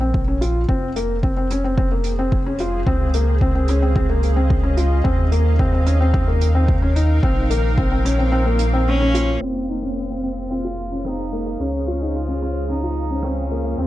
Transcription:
0.00 0.66 A#1 medium
0.00 0.19 C4 medium
0.14 kick medium
0.28 0.37 C#4 medium
0.41 0.60 F4 medium
0.41 closed hi-hat medium
0.68 2.84 F1 medium
0.68 0.88 C4 medium
0.68 5.05 G#4 medium
0.68 kick medium
0.96 1.15 A#3 medium
0.96 closed hi-hat medium
1.23 1.33 C4 medium
1.23 3.74 C5 medium
1.23 kick medium
1.37 1.46 C4 medium
1.50 1.60 C#4 medium
1.50 closed hi-hat medium
1.59 13.86 F5 medium
1.64 1.74 C4 medium
1.78 1.87 C4 medium
1.78 kick medium
1.92 2.10 A#3 medium
2.04 closed hi-hat medium
2.19 2.38 C4 medium
2.32 kick medium
2.46 2.56 C#4 medium
2.58 2.79 F4 medium
2.58 closed hi-hat medium
2.86 5.02 C#2 medium
2.86 3.06 C4 medium
2.86 5.92 C#4 medium
2.86 kick medium
3.14 3.33 A#3 medium
3.14 5.93 D#5 medium
3.14 closed hi-hat medium
3.41 3.51 C4 medium
3.41 kick medium
3.55 3.65 C4 medium
3.68 3.78 C#4 medium
3.68 closed hi-hat medium
3.82 3.92 C4 medium
3.96 4.05 C4 medium
3.96 kick medium
4.09 4.28 A#3 medium
4.23 closed hi-hat medium
4.36 4.55 C4 medium
4.50 kick medium
4.63 4.73 C#4 medium
4.77 4.96 F4 medium
4.77 closed hi-hat medium
5.04 7.20 D#2 medium
5.04 5.23 C4 medium
5.04 8.11 D#4 medium
5.04 kick medium
5.27 10.29 A#4 medium
5.32 5.51 A#3 medium
5.32 closed hi-hat medium
5.59 5.69 C4 medium
5.59 kick medium
5.73 5.82 C4 medium
5.86 5.96 C#4 medium
5.86 closed hi-hat medium
6.00 6.10 C4 medium
6.00 8.11 G5 medium
6.13 6.23 C4 medium
6.13 kick medium
6.28 6.47 A#3 medium
6.41 closed hi-hat medium
6.55 6.74 C4 medium
6.68 kick medium
6.82 6.92 C#4 medium
6.96 7.15 D#4 medium
6.96 closed hi-hat medium
7.23 9.39 A#1 medium
7.23 10.13 A#3 medium
7.23 7.42 C4 medium
7.23 kick medium
7.50 7.69 A#3 medium
7.50 closed hi-hat medium
7.78 7.87 C4 medium
7.78 kick medium
7.92 8.01 C4 medium
8.05 8.15 C#4 medium
8.05 closed hi-hat medium
8.19 8.28 C4 medium
8.19 9.42 C#5 medium
8.32 8.42 C4 medium
8.46 8.65 A#3 medium
8.59 closed hi-hat medium
8.74 8.92 C4 medium
8.88 9.45 C#4 loud
9.01 9.10 C#4 medium
9.14 9.33 F4 medium
9.14 closed hi-hat medium
9.41 11.57 F1 medium
9.41 9.60 C4 medium
9.41 9.97 C4 medium
9.41 13.78 G#4 medium
9.69 9.79 D#4 medium
9.83 10.01 C#4 medium
9.97 10.53 C4 medium
10.10 10.19 C4 medium
10.20 10.42 C4 medium
10.20 12.47 C5 medium
10.51 10.60 C4 medium
10.51 10.99 F4 medium
10.65 10.83 F4 medium
10.92 11.01 C#4 medium
10.99 11.08 F4 medium
11.05 11.24 C4 medium
11.05 11.62 D#4 medium
11.05 cross-stick medium
11.33 11.42 A#3 medium
11.46 11.56 A#3 medium
11.60 13.75 C#2 medium
11.60 11.79 C#4 medium
11.60 12.17 C#4 medium
11.60 13.86 F4 medium
11.88 11.97 F4 medium
12.02 12.20 D#4 medium
12.16 12.69 F4 medium
12.29 12.38 C#4 medium
12.42 12.61 C#4 medium
12.58 13.86 D#5 medium
12.70 12.79 C#4 medium
12.70 13.26 D#4 medium
12.83 13.02 F4 medium
13.10 13.20 C#4 medium
13.23 13.42 C4 medium
13.23 13.81 C#4 medium
13.23 cross-stick medium
13.51 13.61 A#3 medium
13.65 13.74 A#3 medium
13.78 13.86 D#2 medium
13.78 13.86 C4 medium

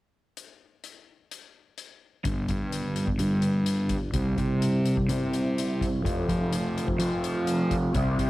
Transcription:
0.37 closed hi-hat soft
0.84 closed hi-hat soft
1.31 closed hi-hat soft
1.78 closed hi-hat soft
2.24 2.44 G1 medium
2.24 3.17 G2 medium
2.24 3.18 D3 medium
2.24 3.20 G3 medium
2.24 3.19 B3 medium
2.24 3.20 D4 medium
2.24 kick medium
2.24 closed hi-hat medium
2.48 3.04 G2 medium
2.48 kick medium
2.48 closed hi-hat soft
2.72 closed hi-hat medium
2.96 closed hi-hat soft
3.07 kick medium
3.18 4.13 G2 medium
3.18 3.93 G2 medium
3.18 4.12 D3 medium
3.18 4.13 G3 medium
3.18 4.14 B3 medium
3.18 4.14 D4 medium
3.18 closed hi-hat medium
3.42 closed hi-hat soft
3.66 closed hi-hat medium
3.89 kick medium
3.89 closed hi-hat medium
4.13 4.32 C2 medium
4.13 5.07 C3 medium
4.13 5.08 G3 medium
4.13 5.10 C4 medium
4.13 5.09 E4 medium
4.13 kick medium
4.13 closed hi-hat medium
4.38 4.93 C3 medium
4.38 kick medium
4.38 closed hi-hat soft
4.62 closed hi-hat medium
4.85 closed hi-hat soft
4.97 kick medium
5.08 6.02 C3 medium
5.08 5.83 C3 medium
5.08 6.03 G3 medium
5.08 6.05 C4 medium
5.08 6.04 E4 medium
5.08 closed hi-hat medium
5.33 closed hi-hat soft
5.58 closed hi-hat medium
5.81 kick medium
5.81 closed hi-hat soft
6.02 6.23 F2 medium
6.02 6.97 F3 medium
6.02 6.98 A3 medium
6.02 7.01 C4 medium
6.02 6.99 F4 medium
6.02 kick medium
6.06 closed hi-hat medium
6.29 6.84 F3 medium
6.29 kick medium
6.29 closed hi-hat soft
6.53 closed hi-hat medium
6.78 closed hi-hat soft
6.88 kick medium
6.98 7.93 F3 medium
6.98 7.73 F3 medium
6.98 7.94 A3 medium
6.98 7.94 C4 medium
6.98 7.94 F4 medium
6.98 closed hi-hat medium
7.24 closed hi-hat soft
7.47 closed hi-hat medium
7.71 kick medium
7.71 closed hi-hat soft
7.93 8.13 C2 medium
7.93 8.29 C3 medium
7.93 8.29 G3 medium
7.93 8.29 C4 medium
7.93 8.29 E4 medium
7.93 kick medium
7.93 closed hi-hat medium
8.19 8.29 C3 medium
8.19 kick medium
8.19 closed hi-hat soft

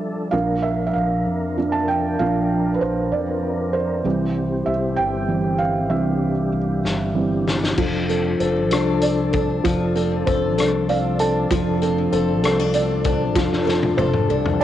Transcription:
0.00 4.00 F3 soft
0.00 0.29 G3 soft
0.00 0.29 A3 soft
0.00 0.29 D4 medium
0.00 4.00 D4 soft
0.00 0.28 A4 medium
0.00 0.34 D5 medium
0.00 0.34 E5 medium
0.31 0.91 A#1 medium
0.31 1.56 F3 soft
0.31 1.56 A#3 soft
0.31 1.56 D4 soft
0.31 4.01 A#4 medium
0.31 0.64 F5 medium
0.62 0.85 E5 medium
0.87 0.94 E5 medium
0.93 1.25 A#1 medium
0.93 1.75 F5 medium
1.26 2.16 F2 medium
1.57 1.85 F3 soft
1.57 1.86 A#3 soft
1.57 1.86 D4 soft
1.72 1.89 A5 medium
1.88 2.20 G5 medium
2.19 2.78 A#1 medium
2.19 3.09 F3 soft
2.19 3.09 A#3 soft
2.19 3.09 D4 soft
2.19 2.76 F5 medium
2.74 2.81 B4 medium
2.81 3.11 A#1 medium
2.81 3.13 C5 medium
3.12 4.01 F2 medium
3.12 3.76 D5 medium
3.73 4.69 C5 medium
4.04 4.63 C2 medium
4.04 4.93 E3 soft
4.04 7.74 E3 medium
4.04 4.94 G3 soft
4.04 5.88 C4 soft
4.04 4.94 C4 soft
4.04 7.74 G4 medium
4.66 4.96 C2 medium
4.66 4.98 E5 medium
4.96 5.91 G1 medium
4.96 5.61 G5 medium
5.28 5.56 E3 soft
5.28 5.56 G3 soft
5.28 5.56 C4 soft
5.58 5.91 F5 medium
5.90 6.49 C2 medium
5.90 6.31 E3 soft
5.90 6.32 G3 soft
5.90 6.32 C4 soft
5.90 7.76 D4 soft
5.90 6.56 E5 medium
6.52 6.82 C2 medium
6.83 7.74 G1 medium
6.83 snare soft
7.15 7.43 E3 soft
7.15 7.43 G3 soft
7.15 7.43 C4 soft
7.48 snare medium
7.63 snare medium
7.77 8.37 F1 medium
7.77 14.63 F3 medium
7.77 9.61 F3 medium
7.77 9.65 F3 medium
7.77 14.63 D4 medium
7.77 14.63 A4 medium
7.77 kick medium
7.77 crash medium
8.09 9.03 C4 soft
8.09 8.70 A4 soft
8.09 closed hi-hat soft
8.40 8.71 F1 medium
8.40 10.27 A4 soft
8.40 9.61 C5 soft
8.40 closed hi-hat soft
8.71 9.61 C2 medium
8.71 9.33 D4 medium
8.71 9.31 A4 soft
8.71 cross-stick loud
8.71 closed hi-hat medium
9.02 9.95 C4 medium
9.02 10.23 D5 soft
9.02 closed hi-hat medium
9.33 10.57 D4 medium
9.33 9.94 A4 medium
9.33 kick medium
9.33 closed hi-hat soft
9.64 10.23 F1 medium
9.64 11.46 F3 medium
9.64 11.51 F3 medium
9.64 kick medium
9.64 closed hi-hat medium
9.95 10.89 C4 medium
9.95 10.56 A4 medium
9.95 closed hi-hat soft
10.27 10.58 F1 medium
10.27 12.12 A4 medium
10.27 11.47 C5 medium
10.27 kick medium
10.27 closed hi-hat soft
10.58 11.46 C2 medium
10.58 11.20 D4 medium
10.58 11.18 A4 soft
10.58 cross-stick medium
10.58 closed hi-hat medium
10.89 11.81 C4 medium
10.89 12.09 D5 medium
10.89 11.18 F5 medium
10.89 closed hi-hat medium
11.19 12.43 D4 medium
11.19 11.81 A4 medium
11.19 11.48 A5 medium
11.19 closed hi-hat soft
11.50 12.08 F1 loud
11.50 13.32 F3 medium
11.50 13.36 F3 medium
11.50 kick loud
11.50 closed hi-hat medium
11.82 12.44 C4 medium
11.82 12.42 A4 medium
11.82 closed hi-hat soft
12.12 12.42 F1 medium
12.12 13.99 A4 medium
12.12 13.32 C5 medium
12.12 closed hi-hat soft
12.42 13.36 C2 medium
12.42 12.59 C4 medium
12.42 13.04 A4 medium
12.42 cross-stick loud
12.42 closed hi-hat medium
12.59 13.04 D4 soft
12.73 13.67 C4 medium
12.73 13.94 D5 medium
12.73 closed hi-hat medium
13.04 14.30 D4 medium
13.04 13.65 A4 soft
13.04 kick medium
13.04 closed hi-hat soft
13.36 13.94 F1 medium
13.36 14.63 F3 medium
13.36 kick loud
13.36 snare medium
13.53 snare medium
13.66 14.61 C4 medium
13.66 14.27 A4 medium
13.66 snare medium
13.83 high tom soft
13.98 14.28 F1 loud
13.98 14.63 A4 medium
13.98 14.63 C5 medium
13.98 high tom medium
14.14 mid tom medium
14.29 14.63 C2 medium
14.29 14.63 D4 medium
14.29 14.63 A4 medium
14.46 mid tom medium
14.60 14.63 D5 medium

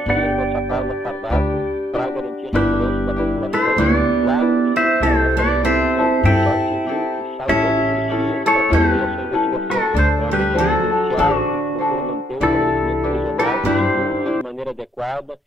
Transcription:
0.06 0.87 G1 medium
0.06 0.70 D4 medium
0.06 0.69 G4 medium
0.06 0.71 B4 medium
0.06 1.90 D5 medium
0.10 1.90 G5 medium
0.69 1.05 D4 medium
0.69 1.04 G4 medium
0.69 1.04 B4 medium
1.05 1.31 D4 soft
1.05 1.31 B4 medium
1.30 1.53 D2 medium
1.30 1.94 D4 medium
1.30 1.93 G4 medium
1.30 1.96 B4 medium
1.94 2.54 D4 medium
1.94 2.54 F#4 medium
1.94 2.53 G4 medium
1.94 2.55 B4 medium
2.53 3.33 G1 medium
2.53 3.48 G3 medium
2.53 3.16 D4 medium
2.53 3.18 E4 medium
2.53 3.16 G4 medium
2.53 3.16 B4 medium
2.53 3.53 B4 medium
2.57 3.49 G4 medium
3.16 3.52 D4 medium
3.16 3.51 E4 medium
3.16 3.51 G4 medium
3.16 3.53 B4 medium
3.52 3.77 A3 medium
3.52 3.77 D4 soft
3.52 3.78 E4 soft
3.52 3.77 A4 medium
3.52 3.80 C5 medium
3.76 4.00 D2 medium
3.76 4.71 B3 medium
3.76 4.39 D4 medium
3.76 4.41 E4 medium
3.76 4.39 G4 medium
3.76 4.40 B4 medium
3.76 4.72 B4 medium
3.81 4.76 D5 medium
4.39 4.75 D4 medium
4.39 4.76 E4 medium
4.39 4.75 G4 medium
4.39 4.76 B4 medium
4.76 5.00 C4 medium
4.76 5.02 D4 soft
4.76 5.01 E4 soft
4.76 5.00 C5 medium
4.76 5.03 E5 medium
5.00 5.81 C2 medium
5.00 5.35 A3 medium
5.00 5.63 E4 medium
5.00 5.63 G4 medium
5.00 5.64 A4 medium
5.00 5.35 A4 medium
5.00 5.38 C5 medium
5.37 5.61 B3 medium
5.37 5.62 B4 medium
5.37 5.64 D5 medium
5.63 5.99 C4 medium
5.63 6.21 C4 medium
5.63 5.97 E4 medium
5.63 5.98 G4 medium
5.63 5.97 A4 medium
5.63 6.22 C5 medium
5.63 6.24 E5 medium
5.98 6.25 C4 soft
5.98 6.25 E4 soft
5.98 6.24 A4 medium
6.23 6.47 G2 loud
6.23 6.86 C4 medium
6.23 7.18 E4 medium
6.23 6.88 E4 medium
6.23 6.86 G4 medium
6.23 6.89 A4 medium
6.23 7.18 E5 medium
6.23 7.18 G5 medium
6.87 7.48 C4 medium
6.87 7.49 E4 medium
6.87 7.48 G4 medium
6.87 7.49 A4 medium
7.48 8.28 A1 medium
7.48 8.10 C#4 medium
7.48 8.42 C#4 medium
7.48 8.10 E4 medium
7.48 8.08 G4 medium
7.48 8.11 A4 medium
7.48 8.42 C#5 medium
7.48 8.42 E5 loud
8.09 8.46 C#4 medium
8.09 8.46 E4 medium
8.09 8.45 G4 medium
8.09 8.44 A4 medium
8.46 8.70 A3 medium
8.46 8.69 C#4 soft
8.46 8.69 E4 medium
8.46 8.70 A4 medium
8.46 8.71 C#5 medium
8.70 8.94 E2 medium
8.70 9.65 G3 medium
8.70 9.31 C#4 medium
8.70 9.32 E4 medium
8.70 9.32 G4 medium
8.70 9.34 A4 medium
8.74 9.66 G4 medium
8.74 9.71 B4 loud
9.33 9.94 C#4 medium
9.33 9.94 E4 medium
9.33 9.95 A4 medium
9.70 9.94 F#3 medium
9.70 9.94 F#4 medium
9.70 9.96 A4 medium
9.94 10.74 D2 medium
9.94 10.06 A3 medium
9.94 10.54 D4 medium
9.94 10.54 A4 medium
9.94 10.07 A4 medium
9.99 10.08 C5 medium
10.31 10.55 G3 medium
10.31 10.56 G4 medium
10.31 10.59 B4 medium
10.54 10.91 D4 medium
10.54 10.91 F#4 medium
10.54 10.90 A4 medium
10.54 10.90 C5 medium
10.58 11.15 F#3 medium
10.58 11.15 F#4 medium
10.58 11.22 A4 medium
10.91 11.16 D4 soft
10.91 11.17 F#4 medium
10.91 11.17 A4 soft
11.17 11.41 A1 loud
11.17 12.11 D3 medium
11.17 11.79 D4 medium
11.17 12.12 D4 medium
11.17 11.79 F#4 medium
11.17 12.12 F#4 medium
11.17 11.79 A4 medium
11.17 11.78 C5 medium
11.78 12.40 D4 medium
11.78 12.41 F#4 medium
11.78 12.41 A4 medium
11.78 12.42 C5 medium
12.40 13.21 C2 medium
12.40 13.34 E3 medium
12.40 13.02 D4 medium
12.40 13.04 E4 medium
12.40 13.36 E4 medium
12.40 13.03 G4 medium
12.40 13.39 A4 medium
12.40 13.04 B4 medium
13.03 13.39 D4 medium
13.03 13.38 E4 medium
13.03 13.38 G4 medium
13.03 13.37 B4 medium
13.38 13.63 G3 medium
13.38 13.65 D4 soft
13.38 13.65 E4 soft
13.38 13.63 G4 medium
13.38 13.64 B4 soft
13.38 13.66 B4 medium
13.64 13.87 G2 loud
13.64 14.41 G3 medium
13.64 14.25 D4 medium
13.64 14.27 E4 medium
13.64 14.25 G4 medium
13.64 14.41 G4 medium
13.64 13.77 B4 medium
13.77 14.41 C5 medium
14.26 14.41 D4 medium
14.26 14.41 E4 medium
14.26 14.41 G4 medium

